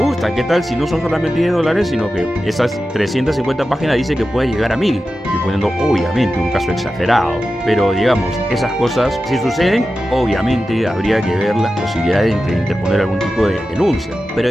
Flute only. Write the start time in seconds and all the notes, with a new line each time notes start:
Already playing: F5
0.19 G5
0.55 F5
0.92 E5
1.11 D5
1.46 C5
1.64 D5
5.26 C6
5.43 A5
5.61 G5
5.98 A5
6.34 G5
6.71 F5
6.89 E5
7.24 D5
7.43 F5
8.16 A#5
8.52 G5
8.89 A5
9.07 A5
9.26 G5
9.44 F5
9.80 E5
10.89 A5
11.07 G5
11.25 A#5
11.43 G#5
11.79 F5
12.14 D#5
12.51 D5
12.69 C#5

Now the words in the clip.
gustan. ¿Qué tal si no son solamente 10 dólares, sino que esas 350 páginas dice que puede llegar a 1000? Estoy poniendo obviamente un caso exagerado, pero digamos, esas cosas, si suceden, obviamente habría que ver las posibilidades de interponer algún tipo de denuncia. Pero